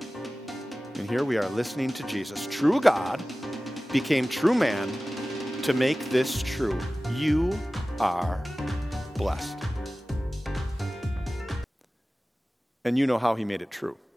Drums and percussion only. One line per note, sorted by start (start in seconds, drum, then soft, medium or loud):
0.01 kick medium
0.01 snare medium
0.01 open hi-hat loud
0.25 kick loud
0.25 snare medium
0.25 closed hi-hat medium
0.48 snare medium
0.48 open hi-hat loud
0.61 closed hi-hat medium
0.72 kick loud
0.72 snare medium
0.72 closed hi-hat medium
0.85 closed hi-hat soft
0.95 snare medium
0.95 open hi-hat loud
1.08 closed hi-hat soft
1.18 kick loud
1.18 snare medium
1.18 closed hi-hat medium
1.32 closed hi-hat medium
1.42 snare medium
1.42 open hi-hat loud
1.55 closed hi-hat soft
1.65 kick loud
1.65 snare medium
1.65 closed hi-hat medium
1.79 closed hi-hat soft
1.89 snare medium
1.89 open hi-hat loud
2.12 kick loud
2.12 snare medium
2.12 closed hi-hat medium
2.25 closed hi-hat soft
2.36 snare medium
2.36 open hi-hat loud
2.49 closed hi-hat medium
2.59 kick loud
2.59 snare medium
2.59 closed hi-hat medium
2.72 snare medium
2.82 snare medium
2.82 open hi-hat loud
2.96 snare medium
2.96 closed hi-hat soft
3.06 kick loud
3.06 snare loud
3.06 closed hi-hat medium
3.19 snare medium
3.19 closed hi-hat medium
3.29 snare loud
3.29 open hi-hat loud
3.43 snare medium
3.43 closed hi-hat soft
3.53 kick loud
3.53 snare loud
3.53 closed hi-hat medium
3.66 snare medium
3.66 closed hi-hat soft
3.76 kick medium
3.76 snare loud
3.76 open hi-hat loud
3.90 snare medium
4.00 kick loud
4.00 snare loud
4.00 closed hi-hat medium
4.13 snare medium
4.23 snare loud
4.23 open hi-hat loud
4.36 snare medium
4.36 closed hi-hat medium
4.47 kick loud
4.47 snare loud
4.47 closed hi-hat medium
4.53 snare medium
4.60 snare medium
4.60 closed hi-hat soft
4.65 snare medium
4.70 snare loud
4.70 open hi-hat loud
4.77 snare medium
4.83 snare medium
4.83 closed hi-hat soft
4.88 snare medium
4.93 kick loud
4.93 snare loud
4.93 closed hi-hat medium
5.00 snare medium
5.07 snare medium
5.07 closed hi-hat medium
5.12 snare loud
5.17 snare loud
5.17 open hi-hat loud
5.23 snare medium
5.30 snare medium
5.30 closed hi-hat soft
5.35 snare loud
5.40 kick loud
5.40 snare loud
5.40 closed hi-hat medium
5.47 snare loud
5.53 snare medium
5.53 closed hi-hat soft
5.59 snare medium
5.64 snare loud
5.64 open hi-hat loud
5.70 snare loud
5.77 snare medium
5.77 closed hi-hat soft
5.82 snare medium
5.87 kick loud
5.87 snare loud
5.87 closed hi-hat medium
5.94 snare loud
6.00 snare loud
6.00 closed hi-hat soft
6.06 snare loud
6.11 snare loud
6.11 open hi-hat loud
6.17 snare loud
6.24 snare loud
6.24 closed hi-hat medium
6.29 snare loud
6.34 kick loud
6.34 closed hi-hat medium
6.34 crash loud
6.57 closed hi-hat medium
6.57 open hi-hat loud
6.71 finger snap medium
6.81 kick loud
6.81 snare loud
6.81 clap loud
6.81 closed hi-hat medium
6.81 open hi-hat medium
6.94 closed hi-hat medium
7.04 snare soft
7.04 closed hi-hat medium
7.04 open hi-hat loud
7.18 snare medium
7.18 closed hi-hat soft
7.28 kick loud
7.28 closed hi-hat medium
7.51 kick medium
7.51 snare medium
7.51 closed hi-hat medium
7.51 open hi-hat loud
7.65 closed hi-hat soft
7.75 kick loud
7.75 snare loud
7.75 clap loud
7.75 closed hi-hat medium
7.88 closed hi-hat soft
7.98 closed hi-hat medium
7.98 open hi-hat loud
8.11 closed hi-hat medium
8.22 kick loud
8.22 closed hi-hat medium
8.45 finger snap medium
8.45 closed hi-hat medium
8.45 open hi-hat loud
8.58 finger snap medium
8.58 snare soft
8.58 closed hi-hat soft
8.68 kick loud
8.68 snare loud
8.68 clap loud
8.68 closed hi-hat medium
8.82 closed hi-hat medium
8.92 clap soft
8.92 closed hi-hat medium
8.92 open hi-hat loud
9.05 closed hi-hat soft
9.15 kick loud
9.15 snare medium
9.15 closed hi-hat medium
9.15 open hi-hat medium
9.22 snare medium
9.22 open hi-hat medium
9.29 snare medium
9.29 open hi-hat medium
9.34 snare medium
9.34 open hi-hat medium
9.39 finger snap medium
9.39 closed hi-hat medium
9.39 open hi-hat loud
9.52 closed hi-hat soft
9.62 kick loud
9.62 snare loud
9.62 clap loud
9.62 closed hi-hat medium
9.76 closed hi-hat soft
9.86 closed hi-hat medium
9.86 open hi-hat loud
9.99 closed hi-hat medium
10.09 kick loud
10.09 closed hi-hat medium
10.32 closed hi-hat medium
10.32 open hi-hat loud
10.46 finger snap medium
10.46 closed hi-hat soft
10.56 kick loud
10.56 snare loud
10.56 clap loud
10.56 closed hi-hat medium
10.56 open hi-hat medium
10.69 closed hi-hat medium
10.79 snare soft
10.79 closed hi-hat medium
10.79 open hi-hat loud
10.92 snare soft
10.92 closed hi-hat soft
11.03 kick loud
11.03 closed hi-hat loud
11.03 closed hi-hat medium
11.26 kick medium
11.26 snare medium
11.26 closed hi-hat medium
11.26 open hi-hat loud
11.40 closed hi-hat soft
11.49 kick loud
11.49 snare loud
11.49 clap loud
11.49 closed hi-hat medium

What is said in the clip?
And here we are listening to Jesus. True God became true man to make this true. You are blessed. And you know how he made it true,